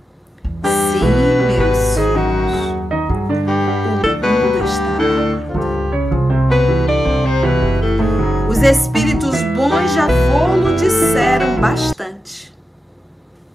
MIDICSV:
0, 0, Header, 1, 5, 480
1, 0, Start_track
1, 0, Key_signature, 1, "minor"
1, 0, Tempo, 377596
1, 559, Time_signature, 4, 2, 24, 8
1, 15164, End_track
2, 0, Start_track
2, 0, Title_t, "Alto saxophone"
2, 0, Program_c, 0, 65
2, 815, Note_on_c, 0, 67, 98
2, 1305, Note_on_c, 0, 71, 107
2, 1324, Note_off_c, 0, 67, 0
2, 2014, Note_off_c, 0, 71, 0
2, 2033, Note_on_c, 0, 71, 90
2, 2517, Note_on_c, 0, 68, 95
2, 2536, Note_off_c, 0, 71, 0
2, 2750, Note_on_c, 0, 66, 86
2, 2770, Note_off_c, 0, 68, 0
2, 3699, Note_off_c, 0, 66, 0
2, 4420, Note_on_c, 0, 67, 85
2, 5084, Note_off_c, 0, 67, 0
2, 5131, Note_on_c, 0, 69, 90
2, 5238, Note_off_c, 0, 69, 0
2, 5379, Note_on_c, 0, 71, 94
2, 5855, Note_on_c, 0, 67, 89
2, 5874, Note_off_c, 0, 71, 0
2, 6332, Note_off_c, 0, 67, 0
2, 6347, Note_on_c, 0, 69, 92
2, 6785, Note_off_c, 0, 69, 0
2, 6983, Note_on_c, 0, 65, 53
2, 7087, Note_on_c, 0, 67, 75
2, 7106, Note_off_c, 0, 65, 0
2, 7547, Note_off_c, 0, 67, 0
2, 8279, Note_on_c, 0, 71, 104
2, 8711, Note_off_c, 0, 71, 0
2, 8754, Note_on_c, 0, 74, 99
2, 9229, Note_on_c, 0, 72, 88
2, 9248, Note_off_c, 0, 74, 0
2, 9481, Note_on_c, 0, 71, 86
2, 9500, Note_off_c, 0, 72, 0
2, 9932, Note_off_c, 0, 71, 0
2, 9940, Note_on_c, 0, 69, 77
2, 10175, Note_on_c, 0, 68, 79
2, 10194, Note_off_c, 0, 69, 0
2, 10891, Note_off_c, 0, 68, 0
2, 12351, Note_on_c, 0, 67, 97
2, 12785, Note_off_c, 0, 67, 0
2, 12820, Note_on_c, 0, 71, 106
2, 13291, Note_on_c, 0, 64, 86
2, 13310, Note_off_c, 0, 71, 0
2, 13520, Note_off_c, 0, 64, 0
2, 13528, Note_on_c, 0, 64, 88
2, 13765, Note_on_c, 0, 69, 95
2, 13784, Note_off_c, 0, 64, 0
2, 14253, Note_on_c, 0, 67, 86
2, 14272, Note_off_c, 0, 69, 0
2, 14481, Note_off_c, 0, 67, 0
2, 14488, Note_on_c, 0, 66, 88
2, 14718, Note_on_c, 0, 64, 77
2, 14737, Note_off_c, 0, 66, 0
2, 14953, Note_off_c, 0, 64, 0
2, 14960, Note_on_c, 0, 63, 67
2, 15164, Note_off_c, 0, 63, 0
2, 15164, End_track
3, 0, Start_track
3, 0, Title_t, "Grand piano"
3, 0, Program_c, 1, 0
3, 810, Note_on_c, 1, 55, 65
3, 814, Note_on_c, 1, 67, 69
3, 818, Note_on_c, 1, 71, 67
3, 1200, Note_off_c, 1, 55, 0
3, 1203, Note_off_c, 1, 67, 0
3, 1205, Note_off_c, 1, 71, 0
3, 1282, Note_on_c, 1, 52, 78
3, 1290, Note_on_c, 1, 64, 75
3, 1294, Note_on_c, 1, 76, 68
3, 1676, Note_off_c, 1, 52, 0
3, 1681, Note_off_c, 1, 64, 0
3, 1683, Note_off_c, 1, 76, 0
3, 1765, Note_on_c, 1, 55, 73
3, 1773, Note_on_c, 1, 71, 69
3, 1775, Note_on_c, 1, 67, 68
3, 1961, Note_off_c, 1, 55, 0
3, 1966, Note_off_c, 1, 71, 0
3, 1967, Note_off_c, 1, 67, 0
3, 2008, Note_on_c, 1, 55, 62
3, 2013, Note_on_c, 1, 67, 64
3, 2019, Note_on_c, 1, 71, 61
3, 2400, Note_off_c, 1, 55, 0
3, 2403, Note_off_c, 1, 67, 0
3, 2407, Note_off_c, 1, 71, 0
3, 2488, Note_on_c, 1, 51, 70
3, 2498, Note_on_c, 1, 63, 74
3, 2499, Note_on_c, 1, 75, 77
3, 2683, Note_off_c, 1, 51, 0
3, 2689, Note_off_c, 1, 63, 0
3, 2690, Note_off_c, 1, 75, 0
3, 2734, Note_on_c, 1, 51, 77
3, 2740, Note_on_c, 1, 75, 75
3, 2742, Note_on_c, 1, 63, 72
3, 3124, Note_off_c, 1, 51, 0
3, 3128, Note_off_c, 1, 75, 0
3, 3129, Note_off_c, 1, 63, 0
3, 3211, Note_on_c, 1, 54, 64
3, 3217, Note_on_c, 1, 66, 61
3, 3219, Note_on_c, 1, 68, 68
3, 3602, Note_off_c, 1, 54, 0
3, 3606, Note_off_c, 1, 66, 0
3, 3607, Note_off_c, 1, 68, 0
3, 3693, Note_on_c, 1, 51, 83
3, 3698, Note_on_c, 1, 63, 88
3, 3698, Note_on_c, 1, 75, 84
3, 3887, Note_off_c, 1, 51, 0
3, 3890, Note_off_c, 1, 63, 0
3, 3890, Note_off_c, 1, 75, 0
3, 3930, Note_on_c, 1, 54, 66
3, 3937, Note_on_c, 1, 66, 64
3, 3942, Note_on_c, 1, 68, 62
3, 4125, Note_off_c, 1, 54, 0
3, 4129, Note_off_c, 1, 66, 0
3, 4133, Note_off_c, 1, 68, 0
3, 4184, Note_on_c, 1, 50, 84
3, 4188, Note_on_c, 1, 62, 83
3, 4194, Note_on_c, 1, 74, 84
3, 4570, Note_off_c, 1, 50, 0
3, 4573, Note_off_c, 1, 62, 0
3, 4577, Note_off_c, 1, 74, 0
3, 4664, Note_on_c, 1, 78, 70
3, 4666, Note_on_c, 1, 55, 70
3, 4674, Note_on_c, 1, 67, 69
3, 5051, Note_off_c, 1, 78, 0
3, 5052, Note_off_c, 1, 55, 0
3, 5057, Note_off_c, 1, 67, 0
3, 5149, Note_on_c, 1, 50, 72
3, 5150, Note_on_c, 1, 62, 75
3, 5152, Note_on_c, 1, 74, 75
3, 5534, Note_off_c, 1, 50, 0
3, 5535, Note_off_c, 1, 62, 0
3, 5536, Note_off_c, 1, 74, 0
3, 5616, Note_on_c, 1, 66, 73
3, 5617, Note_on_c, 1, 54, 69
3, 5621, Note_on_c, 1, 67, 71
3, 5810, Note_off_c, 1, 54, 0
3, 5810, Note_off_c, 1, 66, 0
3, 5812, Note_off_c, 1, 67, 0
3, 5855, Note_on_c, 1, 78, 64
3, 5857, Note_on_c, 1, 55, 60
3, 5863, Note_on_c, 1, 67, 61
3, 6246, Note_off_c, 1, 78, 0
3, 6247, Note_off_c, 1, 55, 0
3, 6250, Note_off_c, 1, 67, 0
3, 6334, Note_on_c, 1, 50, 75
3, 6336, Note_on_c, 1, 62, 77
3, 6344, Note_on_c, 1, 74, 72
3, 6529, Note_off_c, 1, 50, 0
3, 6530, Note_off_c, 1, 62, 0
3, 6534, Note_off_c, 1, 74, 0
3, 6567, Note_on_c, 1, 50, 75
3, 6576, Note_on_c, 1, 62, 80
3, 6580, Note_on_c, 1, 74, 79
3, 6961, Note_off_c, 1, 50, 0
3, 6967, Note_off_c, 1, 62, 0
3, 6969, Note_off_c, 1, 74, 0
3, 7051, Note_on_c, 1, 53, 62
3, 7051, Note_on_c, 1, 65, 64
3, 7057, Note_on_c, 1, 69, 63
3, 7443, Note_off_c, 1, 53, 0
3, 7444, Note_off_c, 1, 65, 0
3, 7447, Note_off_c, 1, 69, 0
3, 7522, Note_on_c, 1, 49, 79
3, 7528, Note_on_c, 1, 61, 78
3, 7532, Note_on_c, 1, 73, 79
3, 7722, Note_off_c, 1, 49, 0
3, 7725, Note_off_c, 1, 61, 0
3, 7727, Note_off_c, 1, 73, 0
3, 7768, Note_on_c, 1, 53, 61
3, 7768, Note_on_c, 1, 65, 61
3, 7773, Note_on_c, 1, 68, 64
3, 7965, Note_off_c, 1, 53, 0
3, 7965, Note_off_c, 1, 65, 0
3, 7968, Note_off_c, 1, 68, 0
3, 8003, Note_on_c, 1, 48, 85
3, 8007, Note_on_c, 1, 60, 81
3, 8007, Note_on_c, 1, 72, 76
3, 8399, Note_off_c, 1, 48, 0
3, 8401, Note_off_c, 1, 60, 0
3, 8401, Note_off_c, 1, 72, 0
3, 8488, Note_on_c, 1, 52, 72
3, 8493, Note_on_c, 1, 64, 71
3, 8497, Note_on_c, 1, 67, 68
3, 8882, Note_off_c, 1, 52, 0
3, 8884, Note_off_c, 1, 64, 0
3, 8887, Note_off_c, 1, 67, 0
3, 8961, Note_on_c, 1, 60, 67
3, 8962, Note_on_c, 1, 48, 74
3, 8963, Note_on_c, 1, 72, 75
3, 9357, Note_off_c, 1, 60, 0
3, 9358, Note_off_c, 1, 48, 0
3, 9359, Note_off_c, 1, 72, 0
3, 9443, Note_on_c, 1, 67, 75
3, 9444, Note_on_c, 1, 52, 72
3, 9445, Note_on_c, 1, 64, 72
3, 9642, Note_off_c, 1, 52, 0
3, 9642, Note_off_c, 1, 67, 0
3, 9643, Note_off_c, 1, 64, 0
3, 9681, Note_on_c, 1, 52, 64
3, 9686, Note_on_c, 1, 64, 66
3, 9691, Note_on_c, 1, 67, 62
3, 10077, Note_off_c, 1, 52, 0
3, 10080, Note_off_c, 1, 64, 0
3, 10083, Note_off_c, 1, 67, 0
3, 10156, Note_on_c, 1, 45, 81
3, 10158, Note_on_c, 1, 57, 77
3, 10164, Note_on_c, 1, 69, 69
3, 10357, Note_off_c, 1, 45, 0
3, 10359, Note_off_c, 1, 57, 0
3, 10362, Note_off_c, 1, 69, 0
3, 10402, Note_on_c, 1, 49, 77
3, 10405, Note_on_c, 1, 54, 82
3, 10409, Note_on_c, 1, 66, 77
3, 10798, Note_off_c, 1, 49, 0
3, 10799, Note_off_c, 1, 54, 0
3, 10802, Note_off_c, 1, 66, 0
3, 10877, Note_on_c, 1, 51, 66
3, 10887, Note_on_c, 1, 63, 69
3, 10888, Note_on_c, 1, 66, 68
3, 11274, Note_off_c, 1, 51, 0
3, 11280, Note_off_c, 1, 63, 0
3, 11281, Note_off_c, 1, 66, 0
3, 11370, Note_on_c, 1, 57, 81
3, 11372, Note_on_c, 1, 45, 82
3, 11375, Note_on_c, 1, 69, 88
3, 11565, Note_off_c, 1, 57, 0
3, 11567, Note_off_c, 1, 45, 0
3, 11568, Note_off_c, 1, 69, 0
3, 11613, Note_on_c, 1, 51, 60
3, 11615, Note_on_c, 1, 63, 60
3, 11617, Note_on_c, 1, 66, 62
3, 11807, Note_off_c, 1, 51, 0
3, 11808, Note_off_c, 1, 63, 0
3, 11809, Note_off_c, 1, 66, 0
3, 11853, Note_on_c, 1, 52, 87
3, 11861, Note_on_c, 1, 64, 88
3, 11864, Note_on_c, 1, 76, 88
3, 12243, Note_off_c, 1, 52, 0
3, 12248, Note_off_c, 1, 64, 0
3, 12250, Note_off_c, 1, 76, 0
3, 12332, Note_on_c, 1, 55, 69
3, 12334, Note_on_c, 1, 67, 74
3, 12338, Note_on_c, 1, 71, 70
3, 12723, Note_off_c, 1, 55, 0
3, 12723, Note_off_c, 1, 67, 0
3, 12726, Note_off_c, 1, 71, 0
3, 12806, Note_on_c, 1, 52, 75
3, 12807, Note_on_c, 1, 64, 82
3, 12811, Note_on_c, 1, 76, 72
3, 13199, Note_off_c, 1, 52, 0
3, 13200, Note_off_c, 1, 64, 0
3, 13201, Note_off_c, 1, 76, 0
3, 13293, Note_on_c, 1, 55, 75
3, 13299, Note_on_c, 1, 67, 70
3, 13304, Note_on_c, 1, 71, 73
3, 13486, Note_off_c, 1, 55, 0
3, 13490, Note_off_c, 1, 67, 0
3, 13492, Note_off_c, 1, 71, 0
3, 13534, Note_on_c, 1, 55, 66
3, 13535, Note_on_c, 1, 67, 61
3, 13541, Note_on_c, 1, 71, 64
3, 13923, Note_off_c, 1, 55, 0
3, 13923, Note_off_c, 1, 67, 0
3, 13927, Note_off_c, 1, 71, 0
3, 14003, Note_on_c, 1, 64, 71
3, 14004, Note_on_c, 1, 52, 80
3, 14014, Note_on_c, 1, 76, 75
3, 14199, Note_off_c, 1, 64, 0
3, 14200, Note_off_c, 1, 52, 0
3, 14206, Note_off_c, 1, 76, 0
3, 14246, Note_on_c, 1, 52, 81
3, 14247, Note_on_c, 1, 64, 80
3, 14251, Note_on_c, 1, 76, 83
3, 14637, Note_off_c, 1, 52, 0
3, 14638, Note_off_c, 1, 64, 0
3, 14640, Note_off_c, 1, 76, 0
3, 14719, Note_on_c, 1, 54, 66
3, 14727, Note_on_c, 1, 66, 59
3, 14728, Note_on_c, 1, 69, 65
3, 15113, Note_off_c, 1, 54, 0
3, 15117, Note_off_c, 1, 66, 0
3, 15118, Note_off_c, 1, 69, 0
3, 15164, End_track
4, 0, Start_track
4, 0, Title_t, "Baritone saxophone"
4, 0, Program_c, 2, 67
4, 807, Note_on_c, 2, 43, 79
4, 1284, Note_on_c, 2, 47, 88
4, 1303, Note_off_c, 2, 43, 0
4, 1990, Note_off_c, 2, 47, 0
4, 1998, Note_on_c, 2, 47, 85
4, 2492, Note_on_c, 2, 44, 84
4, 2511, Note_off_c, 2, 47, 0
4, 2725, Note_on_c, 2, 42, 71
4, 2745, Note_off_c, 2, 44, 0
4, 3686, Note_off_c, 2, 42, 0
4, 4406, Note_on_c, 2, 43, 82
4, 5076, Note_off_c, 2, 43, 0
4, 5124, Note_on_c, 2, 45, 72
4, 5233, Note_off_c, 2, 45, 0
4, 5368, Note_on_c, 2, 47, 91
4, 5859, Note_on_c, 2, 43, 72
4, 5878, Note_off_c, 2, 47, 0
4, 6330, Note_off_c, 2, 43, 0
4, 6338, Note_on_c, 2, 45, 90
4, 6780, Note_off_c, 2, 45, 0
4, 6963, Note_on_c, 2, 41, 42
4, 7057, Note_on_c, 2, 43, 61
4, 7076, Note_off_c, 2, 41, 0
4, 7532, Note_off_c, 2, 43, 0
4, 8254, Note_on_c, 2, 47, 86
4, 8698, Note_off_c, 2, 47, 0
4, 8725, Note_on_c, 2, 50, 77
4, 9214, Note_on_c, 2, 48, 84
4, 9233, Note_off_c, 2, 50, 0
4, 9450, Note_on_c, 2, 47, 78
4, 9469, Note_off_c, 2, 48, 0
4, 9928, Note_off_c, 2, 47, 0
4, 9934, Note_on_c, 2, 45, 69
4, 10157, Note_on_c, 2, 44, 66
4, 10176, Note_off_c, 2, 45, 0
4, 10882, Note_off_c, 2, 44, 0
4, 12350, Note_on_c, 2, 43, 87
4, 12784, Note_off_c, 2, 43, 0
4, 12822, Note_on_c, 2, 47, 89
4, 13305, Note_on_c, 2, 40, 73
4, 13324, Note_off_c, 2, 47, 0
4, 13528, Note_off_c, 2, 40, 0
4, 13535, Note_on_c, 2, 40, 74
4, 13766, Note_on_c, 2, 45, 88
4, 13786, Note_off_c, 2, 40, 0
4, 14233, Note_on_c, 2, 43, 76
4, 14253, Note_off_c, 2, 45, 0
4, 14475, Note_off_c, 2, 43, 0
4, 14482, Note_on_c, 2, 42, 66
4, 14722, Note_on_c, 2, 40, 68
4, 14741, Note_off_c, 2, 42, 0
4, 14942, Note_off_c, 2, 40, 0
4, 14950, Note_on_c, 2, 39, 64
4, 15164, Note_off_c, 2, 39, 0
4, 15164, End_track
5, 0, Start_track
5, 0, Title_t, "Upright bass"
5, 0, Program_c, 3, 32
5, 565, Note_on_c, 3, 40, 82
5, 1233, Note_off_c, 3, 40, 0
5, 1284, Note_on_c, 3, 35, 75
5, 1953, Note_off_c, 3, 35, 0
5, 2003, Note_on_c, 3, 32, 84
5, 3130, Note_off_c, 3, 32, 0
5, 3209, Note_on_c, 3, 39, 83
5, 3877, Note_off_c, 3, 39, 0
5, 3932, Note_on_c, 3, 43, 87
5, 5055, Note_off_c, 3, 43, 0
5, 5124, Note_on_c, 3, 38, 81
5, 5795, Note_off_c, 3, 38, 0
5, 5854, Note_on_c, 3, 38, 80
5, 6977, Note_off_c, 3, 38, 0
5, 7044, Note_on_c, 3, 37, 78
5, 7716, Note_off_c, 3, 37, 0
5, 7776, Note_on_c, 3, 36, 79
5, 8897, Note_off_c, 3, 36, 0
5, 8967, Note_on_c, 3, 36, 78
5, 9637, Note_off_c, 3, 36, 0
5, 9683, Note_on_c, 3, 30, 82
5, 10810, Note_off_c, 3, 30, 0
5, 10884, Note_on_c, 3, 35, 82
5, 11554, Note_off_c, 3, 35, 0
5, 11605, Note_on_c, 3, 40, 88
5, 12730, Note_off_c, 3, 40, 0
5, 12812, Note_on_c, 3, 35, 89
5, 13477, Note_off_c, 3, 35, 0
5, 13522, Note_on_c, 3, 30, 83
5, 14646, Note_off_c, 3, 30, 0
5, 14719, Note_on_c, 3, 35, 82
5, 15164, Note_off_c, 3, 35, 0
5, 15164, End_track
0, 0, End_of_file